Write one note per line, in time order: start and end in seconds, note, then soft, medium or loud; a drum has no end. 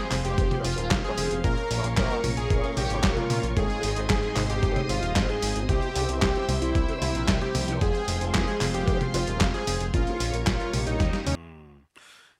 0.00 1.42 G#3 medium
0.00 0.16 G#4 loud
0.00 1.40 C5 medium
0.00 3.52 F5 medium
0.00 1.42 C6 medium
0.11 0.22 F1 medium
0.11 0.48 F3 loud
0.11 0.48 C4 medium
0.11 0.48 F4 medium
0.11 0.48 G#4 medium
0.11 0.48 C5 loud
0.11 clap medium
0.11 open hi-hat loud
0.11 high tom medium
0.25 0.36 F1 medium
0.25 0.56 G4 medium
0.25 closed hi-hat medium
0.38 0.49 F1 loud
0.38 kick loud
0.38 closed hi-hat medium
0.51 0.75 F3 medium
0.51 0.75 C4 medium
0.51 0.75 F4 medium
0.51 0.75 G#4 medium
0.51 0.75 C5 medium
0.51 closed hi-hat soft
0.51 high tom medium
0.64 0.75 F1 medium
0.64 0.96 F4 loud
0.64 open hi-hat loud
0.78 0.89 D#1 medium
0.78 1.01 F3 medium
0.78 1.01 C4 medium
0.78 1.01 F4 medium
0.78 1.01 G#4 medium
0.78 1.01 A#4 loud
0.78 closed hi-hat medium
0.91 1.02 F1 loud
0.91 kick loud
0.91 snare loud
0.91 clap medium
0.91 closed hi-hat medium
1.04 1.14 F3 medium
1.04 1.14 C4 medium
1.04 1.14 F4 medium
1.04 1.14 G#4 medium
1.04 1.36 G#4 medium
1.04 1.14 C5 medium
1.04 closed hi-hat soft
1.18 1.28 F1 medium
1.18 1.40 C4 loud
1.18 1.40 F4 medium
1.18 1.40 G#4 medium
1.18 1.40 C5 loud
1.18 open hi-hat loud
1.31 1.42 F1 medium
1.31 closed hi-hat medium
1.44 1.55 A#1 loud
1.44 1.64 A#2 medium
1.44 1.64 A#3 medium
1.44 1.64 C#4 medium
1.44 1.64 F4 medium
1.44 1.86 A#4 loud
1.44 1.64 A#4 loud
1.44 3.54 A#4 medium
1.44 3.54 C#5 medium
1.44 3.54 C#6 medium
1.44 kick loud
1.44 closed hi-hat soft
1.57 closed hi-hat soft
1.71 1.82 A#1 loud
1.71 open hi-hat loud
1.84 1.95 A#1 medium
1.84 2.21 A#2 medium
1.84 2.21 A#3 medium
1.84 2.21 C#4 medium
1.84 2.21 F4 medium
1.84 2.21 A#4 loud
1.84 closed hi-hat medium
1.97 2.08 A#1 loud
1.97 2.29 A#4 loud
1.97 kick loud
1.97 snare loud
1.97 clap medium
1.97 closed hi-hat soft
2.11 closed hi-hat soft
2.24 2.35 A#1 loud
2.24 2.60 A#2 loud
2.24 2.60 A#3 medium
2.24 2.60 C#4 medium
2.24 2.60 F4 medium
2.24 2.60 A#4 loud
2.24 open hi-hat loud
2.24 high tom medium
2.37 2.48 A#1 medium
2.37 2.68 G#4 medium
2.37 closed hi-hat medium
2.50 2.61 A#1 loud
2.50 kick loud
2.50 closed hi-hat soft
2.64 2.87 A#2 medium
2.64 2.87 A#3 medium
2.64 2.87 C#4 medium
2.64 2.87 F4 medium
2.64 2.87 A#4 medium
2.64 closed hi-hat soft
2.77 2.88 A#1 medium
2.77 3.08 G4 loud
2.77 open hi-hat loud
2.77 high tom medium
2.90 3.01 G#1 medium
2.90 3.14 A#2 medium
2.90 3.14 A#3 medium
2.90 3.14 C#4 medium
2.90 3.14 F4 medium
2.90 3.14 C#5 medium
2.90 closed hi-hat medium
3.04 3.14 A#1 loud
3.04 kick loud
3.04 snare loud
3.04 clap medium
3.04 closed hi-hat medium
3.17 3.27 A#2 loud
3.17 3.27 A#3 medium
3.17 3.27 C#4 medium
3.17 3.27 F4 medium
3.17 3.48 F4 loud
3.17 3.27 A#4 loud
3.17 closed hi-hat soft
3.17 high tom medium
3.30 3.41 A#2 loud
3.30 3.53 A#3 loud
3.30 3.53 C#4 loud
3.30 3.53 F4 loud
3.30 3.53 A#4 loud
3.30 open hi-hat loud
3.30 high tom medium
3.43 3.54 A#1 medium
3.43 closed hi-hat soft
3.57 3.68 G#1 loud
3.57 3.76 G#2 medium
3.57 3.76 G#3 medium
3.57 3.76 C4 medium
3.57 3.76 D#4 medium
3.57 3.76 G#4 loud
3.57 3.98 G#4 loud
3.57 9.90 C5 medium
3.57 5.67 D#5 medium
3.57 5.67 C6 medium
3.57 5.67 D#6 medium
3.57 kick loud
3.57 closed hi-hat soft
3.70 closed hi-hat soft
3.83 3.94 G#1 loud
3.83 open hi-hat loud
3.96 4.07 G#1 medium
3.96 4.33 G#2 medium
3.96 4.33 G#3 medium
3.96 4.33 C4 medium
3.96 4.33 D#4 medium
3.96 4.33 G#4 medium
3.96 closed hi-hat medium
4.10 4.21 G#1 loud
4.10 4.41 G#4 loud
4.10 kick loud
4.10 snare loud
4.10 clap medium
4.10 closed hi-hat soft
4.23 closed hi-hat soft
4.36 4.47 G#1 medium
4.36 4.73 G#2 loud
4.36 4.73 G#3 medium
4.36 4.73 C4 loud
4.36 4.73 D#4 medium
4.36 4.73 G#4 loud
4.36 clap medium
4.36 open hi-hat loud
4.36 high tom medium
4.50 4.60 G#1 medium
4.50 4.81 G4 loud
4.50 closed hi-hat medium
4.63 4.74 G#1 loud
4.63 kick loud
4.63 closed hi-hat soft
4.76 4.99 G#2 medium
4.76 4.99 G#3 medium
4.76 4.99 C4 medium
4.76 4.99 D#4 medium
4.76 4.99 G#4 medium
4.76 closed hi-hat soft
4.76 high tom medium
4.89 5.00 G#1 medium
4.89 5.21 F4 loud
4.89 open hi-hat loud
5.03 5.14 D#1 medium
5.03 5.26 G#2 medium
5.03 5.26 G#3 medium
5.03 5.26 C4 medium
5.03 5.26 D#4 medium
5.03 5.26 F4 loud
5.03 closed hi-hat soft
5.16 5.27 G#1 loud
5.16 kick loud
5.16 snare loud
5.16 clap medium
5.16 closed hi-hat medium
5.29 5.39 G#2 medium
5.29 5.39 G#3 medium
5.29 5.39 C4 medium
5.29 5.39 D#4 medium
5.29 5.39 G#4 medium
5.29 5.61 G#4 medium
5.29 closed hi-hat soft
5.42 5.53 G#1 medium
5.42 5.65 G#3 medium
5.42 5.65 C4 medium
5.42 5.65 D#4 medium
5.42 5.65 G#4 loud
5.42 open hi-hat loud
5.56 5.67 G#1 medium
5.56 closed hi-hat medium
5.69 5.80 C2 medium
5.69 5.89 C3 medium
5.69 5.89 C4 medium
5.69 5.89 E4 medium
5.69 6.11 G4 loud
5.69 5.89 G4 medium
5.69 5.89 C5 loud
5.69 7.79 E5 medium
5.69 7.79 G5 medium
5.69 7.79 E6 medium
5.69 kick loud
5.69 closed hi-hat medium
5.82 closed hi-hat soft
5.96 6.06 C2 loud
5.96 open hi-hat loud
6.09 6.20 C2 medium
6.09 6.45 C3 medium
6.09 6.45 C4 medium
6.09 6.45 E4 medium
6.09 6.45 G4 medium
6.09 6.45 C5 loud
6.09 closed hi-hat medium
6.22 6.33 C2 loud
6.22 6.53 G4 medium
6.22 kick loud
6.22 snare loud
6.22 clap medium
6.22 closed hi-hat medium
6.35 closed hi-hat soft
6.49 6.60 C2 medium
6.49 6.85 C3 loud
6.49 6.85 C4 medium
6.49 6.85 E4 loud
6.49 6.85 G4 loud
6.49 6.85 C5 loud
6.49 open hi-hat loud
6.49 high tom medium
6.62 6.73 C2 medium
6.62 6.93 E4 medium
6.62 closed hi-hat medium
6.75 6.86 C2 loud
6.75 kick loud
6.75 closed hi-hat medium
6.88 7.12 C3 medium
6.88 7.12 C4 medium
6.88 7.12 E4 medium
6.88 7.12 G4 medium
6.88 7.12 C5 medium
6.88 closed hi-hat soft
7.02 7.13 C2 loud
7.02 7.33 E4 loud
7.02 open hi-hat loud
7.02 high tom medium
7.15 7.26 A#1 medium
7.15 7.38 C3 loud
7.15 7.38 C4 medium
7.15 7.38 E4 medium
7.15 7.38 G4 medium
7.15 7.38 A#4 loud
7.15 closed hi-hat medium
7.28 7.39 C2 loud
7.28 kick loud
7.28 snare loud
7.28 clap medium
7.28 closed hi-hat medium
7.41 7.52 C3 medium
7.41 7.52 C4 medium
7.41 7.52 E4 medium
7.41 7.73 G4 medium
7.41 7.52 G4 medium
7.41 7.52 C5 medium
7.41 closed hi-hat soft
7.41 high tom medium
7.55 7.66 C2 medium
7.55 7.77 F3 medium
7.55 7.77 C4 medium
7.55 7.77 E4 medium
7.55 7.77 G4 medium
7.55 7.77 C5 loud
7.55 open hi-hat loud
7.55 high tom medium
7.68 7.79 C2 medium
7.68 closed hi-hat medium
7.81 7.92 F1 loud
7.81 8.01 F3 medium
7.81 9.92 G#3 medium
7.81 8.01 C4 medium
7.81 8.01 F4 medium
7.81 8.23 G#4 loud
7.81 8.01 G#4 medium
7.81 8.01 C5 loud
7.81 10.97 F5 medium
7.81 9.92 C6 medium
7.81 kick loud
7.81 closed hi-hat medium
7.95 closed hi-hat soft
8.08 8.19 F1 loud
8.08 open hi-hat loud
8.21 8.32 F1 medium
8.21 8.58 F3 medium
8.21 8.58 C4 medium
8.21 8.58 F4 medium
8.21 8.58 G#4 medium
8.21 8.58 C5 loud
8.21 closed hi-hat medium
8.34 8.45 F1 loud
8.34 8.66 G#4 loud
8.34 kick loud
8.34 snare loud
8.34 clap medium
8.34 closed hi-hat medium
8.48 closed hi-hat soft
8.61 8.72 F1 medium
8.61 8.98 F3 loud
8.61 8.98 C4 medium
8.61 8.98 F4 loud
8.61 8.98 G#4 medium
8.61 8.98 C5 loud
8.61 clap medium
8.61 open hi-hat loud
8.61 high tom medium
8.74 8.85 F1 medium
8.74 9.06 G4 loud
8.74 closed hi-hat medium
8.88 8.98 F1 loud
8.88 kick loud
8.88 closed hi-hat medium
9.01 9.24 F3 medium
9.01 9.24 C4 medium
9.01 9.24 F4 medium
9.01 9.24 G#4 medium
9.01 9.24 C5 medium
9.01 closed hi-hat soft
9.01 high tom medium
9.14 9.25 F1 loud
9.14 9.45 F4 loud
9.14 open hi-hat loud
9.27 9.38 D#1 medium
9.27 9.51 F3 loud
9.27 9.51 C4 medium
9.27 9.51 F4 medium
9.27 9.51 G#4 medium
9.27 9.51 A#4 loud
9.27 closed hi-hat medium
9.41 9.52 F1 loud
9.41 kick loud
9.41 snare loud
9.41 clap medium
9.41 closed hi-hat medium
9.54 9.64 F3 medium
9.54 9.64 C4 medium
9.54 9.64 F4 medium
9.54 9.85 G#4 loud
9.54 9.64 G#4 medium
9.54 9.64 C5 medium
9.54 closed hi-hat soft
9.67 9.78 F1 medium
9.67 9.90 C4 loud
9.67 9.90 F4 medium
9.67 9.90 G#4 medium
9.67 9.90 C5 loud
9.67 open hi-hat loud
9.81 9.91 F1 medium
9.81 closed hi-hat medium
9.94 10.05 A#1 loud
9.94 10.14 A#2 medium
9.94 10.14 A#3 medium
9.94 10.14 C#4 medium
9.94 10.14 F4 medium
9.94 10.35 F4 loud
9.94 11.35 A#4 medium
9.94 10.14 A#4 loud
9.94 10.99 C#5 medium
9.94 10.99 C#6 medium
9.94 kick loud
9.94 closed hi-hat medium
10.07 closed hi-hat soft
10.20 10.31 A#1 loud
10.20 open hi-hat loud
10.34 10.45 A#1 medium
10.34 10.70 A#2 medium
10.34 10.70 A#3 medium
10.34 10.70 C#4 medium
10.34 10.70 F4 medium
10.34 10.70 A#4 loud
10.34 closed hi-hat medium
10.47 10.58 A#1 loud
10.47 10.78 F4 medium
10.47 kick loud
10.47 snare loud
10.47 clap medium
10.47 closed hi-hat medium
10.60 closed hi-hat soft
10.73 10.84 A#1 medium
10.73 11.10 G3 loud
10.73 11.10 A#3 loud
10.73 11.10 D#4 loud
10.73 11.10 G4 loud
10.73 open hi-hat loud
10.73 high tom medium
10.87 10.98 A#1 medium
10.87 11.18 D#4 loud
10.87 closed hi-hat medium
11.00 11.11 D#2 loud
11.00 11.35 D#5 medium
11.00 11.35 G5 medium
11.00 11.35 D#6 medium
11.00 kick loud
11.00 snare medium
11.00 closed hi-hat medium
11.13 11.35 G3 medium
11.13 11.35 A#3 medium
11.13 11.35 D#4 medium
11.13 11.35 G4 medium
11.13 snare medium
11.13 closed hi-hat soft
11.26 11.35 D#2 medium
11.26 11.35 C#4 loud
11.26 open hi-hat loud
11.26 high tom medium